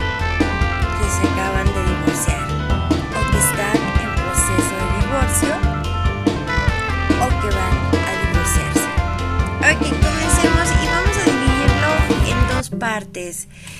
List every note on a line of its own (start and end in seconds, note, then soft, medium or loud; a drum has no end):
0.00 0.81 A3 medium
0.00 0.20 C4 medium
0.00 1.65 A4 medium
0.00 0.20 B4 loud
0.09 0.20 E5 medium
0.19 0.55 E1 medium
0.19 0.40 C4 medium
0.19 0.42 A4 medium
0.19 0.30 C5 medium
0.19 ride medium
0.30 0.41 D5 medium
0.40 1.01 C4 medium
0.40 0.85 G4 medium
0.40 0.51 B4 medium
0.40 snare loud
0.40 ride medium
0.51 0.61 C5 medium
0.61 0.72 F1 medium
0.61 1.66 F3 medium
0.61 0.72 F5 medium
0.61 kick medium
0.61 ride medium
0.72 1.07 E1 medium
0.72 0.93 E5 medium
0.82 1.44 A3 medium
0.82 1.65 F4 medium
0.82 kick medium
0.82 ride medium
0.92 1.03 A4 medium
1.02 1.66 C4 medium
1.02 1.24 D5 medium
1.02 kick medium
1.02 ride medium
1.13 1.31 F2 medium
1.23 1.65 C3 medium
1.23 snare loud
1.23 ride medium
1.33 1.44 C5 medium
1.44 1.65 A3 medium
1.44 1.55 A4 medium
1.44 ride medium
1.55 1.66 D5 medium
1.55 kick medium
1.65 1.83 E1 medium
1.65 2.90 E3 medium
1.65 2.48 B3 medium
1.65 2.45 D4 medium
1.65 2.07 D4 medium
1.65 1.86 G4 medium
1.65 1.76 B4 medium
1.65 kick medium
1.65 ride medium
1.76 1.87 E5 medium
1.86 2.05 D2 medium
1.86 1.97 F4 medium
1.86 1.97 C5 medium
1.86 kick medium
1.86 snare soft
1.86 ride medium
1.97 2.68 G4 medium
1.97 2.07 D5 medium
2.07 3.33 D4 medium
2.07 2.17 B4 medium
2.07 snare loud
2.07 ride medium
2.18 2.28 C5 medium
2.27 2.46 B1 medium
2.27 3.30 G3 medium
2.27 2.38 F5 medium
2.27 kick medium
2.27 ride medium
2.38 2.60 E5 medium
2.49 2.70 D2 medium
2.49 2.59 A3 medium
2.49 ride medium
2.59 3.10 B3 soft
2.59 2.70 B4 medium
2.70 2.97 E2 medium
2.70 3.30 G4 medium
2.70 2.91 E5 medium
2.70 kick medium
2.70 ride medium
2.91 3.31 E3 medium
2.91 snare loud
2.91 ride medium
3.01 3.28 C2 medium
3.01 3.12 D5 medium
3.11 3.22 A3 medium
3.11 3.23 B4 medium
3.11 3.35 C5 medium
3.11 ride medium
3.22 3.32 B3 soft
3.22 3.33 E5 medium
3.22 kick medium
3.32 3.42 D2 loud
3.32 4.37 D3 medium
3.32 4.17 C4 medium
3.32 3.75 D4 medium
3.32 3.54 F4 medium
3.32 3.56 B4 medium
3.32 3.43 C5 medium
3.32 kick medium
3.32 ride medium
3.43 3.54 E5 medium
3.53 3.89 C2 medium
3.53 5.02 F4 medium
3.53 3.75 A4 medium
3.53 3.64 C5 medium
3.53 snare soft
3.53 ride medium
3.64 3.75 D5 medium
3.74 4.77 D4 medium
3.74 4.14 G4 medium
3.74 3.85 B4 medium
3.74 snare loud
3.74 ride medium
3.85 3.96 C5 medium
3.95 4.06 D2 medium
3.95 4.59 F3 medium
3.95 4.06 F5 medium
3.95 kick medium
3.95 ride medium
4.06 4.41 C2 medium
4.06 4.27 E5 medium
4.17 4.77 C4 medium
4.17 5.02 F4 medium
4.17 kick medium
4.17 ride medium
4.27 4.38 A4 medium
4.37 4.58 E3 medium
4.37 4.59 D5 medium
4.37 kick medium
4.37 ride medium
4.48 4.66 G#1 medium
4.58 4.80 F3 medium
4.58 snare loud
4.58 ride medium
4.69 4.80 C5 medium
4.79 5.15 G1 medium
4.79 6.44 G2 medium
4.79 5.64 A3 medium
4.79 5.22 D4 medium
4.79 4.90 A4 medium
4.79 ride medium
4.90 5.01 D5 medium
4.90 kick medium
5.00 5.84 D4 medium
5.00 5.84 F4 medium
5.00 5.11 B4 medium
5.00 kick medium
5.00 ride medium
5.11 5.22 E5 medium
5.21 5.39 F1 medium
5.21 6.45 D4 medium
5.21 5.33 C5 medium
5.21 kick medium
5.21 ride medium
5.33 5.42 D5 medium
5.42 6.44 G3 medium
5.42 5.52 B4 medium
5.42 snare loud
5.42 ride medium
5.53 5.63 C5 medium
5.63 5.81 D2 medium
5.63 6.24 A3 medium
5.63 5.74 F5 medium
5.63 kick medium
5.63 ride medium
5.74 5.94 E5 medium
5.84 6.07 F1 medium
5.84 6.47 F4 medium
5.84 ride medium
5.94 6.05 A4 medium
6.04 6.32 G2 medium
6.04 6.44 D3 medium
6.04 6.25 D5 medium
6.04 kick medium
6.04 ride medium
6.25 6.46 A3 medium
6.25 snare loud
6.25 ride medium
6.35 6.62 C2 medium
6.35 6.47 C5 medium
6.47 6.65 G2 medium
6.47 6.66 A3 medium
6.47 6.67 E4 medium
6.47 6.57 A4 medium
6.47 6.70 B4 loud
6.47 ride medium
6.57 6.67 D5 medium
6.57 kick medium
6.57 snare soft
6.67 6.76 F1 loud
6.67 7.51 A3 medium
6.67 6.87 C4 medium
6.67 6.91 A4 medium
6.67 6.77 C5 medium
6.67 kick medium
6.67 ride medium
6.78 6.88 E5 medium
6.88 7.24 E1 medium
6.88 7.08 C4 medium
6.88 7.32 G4 loud
6.88 6.98 C5 medium
6.88 ride medium
6.98 7.09 D5 medium
7.09 7.72 C4 medium
7.09 7.19 B4 medium
7.09 snare loud
7.09 ride medium
7.19 7.30 C5 medium
7.30 7.40 F1 medium
7.30 8.35 F3 medium
7.30 7.51 F4 medium
7.30 7.40 F5 medium
7.30 kick medium
7.30 ride medium
7.40 7.76 E1 medium
7.40 7.61 E5 medium
7.51 8.35 A3 medium
7.51 7.90 F4 medium
7.51 kick medium
7.51 ride medium
7.60 7.72 A4 medium
7.72 8.35 C4 medium
7.72 7.93 D5 medium
7.72 kick medium
7.72 ride medium
7.82 8.00 F2 medium
7.82 snare soft
7.93 8.14 C3 medium
7.93 8.32 E4 loud
7.93 snare loud
7.93 ride loud
8.03 8.13 C5 medium
8.13 8.34 D3 medium
8.13 8.24 A4 medium
8.13 ride medium
8.23 8.33 D5 medium
8.23 kick medium
8.34 8.52 E1 loud
8.34 9.15 E3 medium
8.34 8.55 D4 medium
8.34 8.73 G4 medium
8.34 8.45 B4 medium
8.34 kick medium
8.34 ride medium
8.45 8.55 D5 medium
8.55 8.73 D2 medium
8.55 8.75 D4 medium
8.55 8.66 B4 medium
8.55 kick medium
8.55 snare soft
8.55 ride medium
8.66 8.76 D5 medium
8.75 9.16 D4 medium
8.75 8.99 G4 medium
8.75 8.87 B4 medium
8.75 snare loud
8.75 ride medium
8.87 8.97 C5 medium
8.96 9.15 E1 medium
8.96 9.15 G3 medium
8.96 9.81 F4 medium
8.96 9.07 F5 medium
8.96 kick medium
8.96 ride medium
9.07 9.28 E5 medium
9.18 9.41 F1 medium
9.18 10.01 F2 medium
9.18 10.02 A3 medium
9.18 9.38 C4 medium
9.18 ride medium
9.29 9.39 A4 medium
9.39 9.66 F2 medium
9.39 9.59 C4 medium
9.39 9.60 D5 medium
9.39 kick medium
9.39 ride medium
9.60 10.02 C4 medium
9.60 snare medium
9.70 9.96 D2 loud
9.70 9.81 C5 medium
9.70 snare medium
9.80 10.63 F3 medium
9.80 9.91 A4 medium
9.80 snare medium
9.91 10.01 D5 medium
9.91 snare medium
10.01 10.28 G1 loud
10.01 11.65 G2 medium
10.01 10.25 D4 medium
10.01 10.12 F5 medium
10.01 kick loud
10.01 crash loud
10.12 10.22 E5 medium
10.22 10.50 D3 medium
10.22 10.50 F3 medium
10.22 10.50 B3 medium
10.22 10.85 D4 medium
10.22 10.49 F4 medium
10.22 10.44 F4 medium
10.22 10.33 B4 medium
10.22 ride medium
10.33 10.59 B1 medium
10.33 10.43 D5 medium
10.33 kick medium
10.33 snare soft
10.43 11.47 F4 medium
10.43 10.54 B4 medium
10.43 10.63 B4 medium
10.43 snare loud
10.43 ride medium
10.54 10.65 A4 medium
10.54 kick medium
10.63 10.73 D2 medium
10.63 10.91 D3 medium
10.63 10.91 F3 medium
10.63 12.14 G3 medium
10.63 10.91 B3 medium
10.63 10.91 F4 medium
10.63 10.75 B4 medium
10.63 10.84 B4 medium
10.63 ride medium
10.75 10.95 C5 medium
10.75 kick medium
10.84 11.02 G1 medium
10.84 11.66 D4 medium
10.84 11.07 B4 loud
10.84 ride loud
10.96 11.06 B4 medium
11.05 11.65 D3 medium
11.05 11.33 D3 medium
11.05 11.33 F3 medium
11.05 11.33 B3 medium
11.05 11.32 F4 loud
11.05 11.26 A4 medium
11.05 11.27 D5 medium
11.05 kick medium
11.05 ride medium
11.15 11.33 B1 medium
11.15 snare soft
11.26 12.14 B3 medium
11.26 11.46 G4 medium
11.26 11.48 B4 medium
11.26 snare loud
11.26 ride loud
11.47 11.56 G1 medium
11.47 11.74 D3 medium
11.47 11.74 F3 medium
11.47 11.74 B3 medium
11.47 11.74 F4 medium
11.47 12.10 F4 medium
11.47 11.67 G4 loud
11.47 11.58 A4 medium
11.47 kick medium
11.47 ride medium
11.58 11.68 B4 medium
11.68 11.85 G2 loud
11.68 12.61 G2 medium
11.68 12.06 G4 loud
11.68 11.79 F5 medium
11.68 kick loud
11.68 ride loud
11.80 11.89 E5 medium
11.89 12.16 D3 medium
11.89 12.16 F3 medium
11.89 12.16 B3 medium
11.89 12.52 D4 medium
11.89 12.16 F4 loud
11.89 11.99 B4 medium
11.89 ride medium
11.99 12.25 B1 medium
11.99 12.10 D5 medium
11.99 kick medium
12.10 12.61 F4 medium
12.10 12.21 B4 medium
12.10 snare loud
12.10 ride loud
12.20 12.32 A4 medium
12.20 kick medium
12.29 12.47 G1 loud
12.29 12.58 D3 medium
12.29 12.58 F3 medium
12.29 12.61 G3 medium
12.29 12.58 B3 medium
12.29 12.53 F4 medium
12.29 12.57 F4 medium
12.29 12.43 B4 medium
12.29 ride medium
12.41 12.61 C5 medium
12.41 kick medium
12.50 12.61 F1 loud
12.50 12.61 D4 medium
12.50 ride medium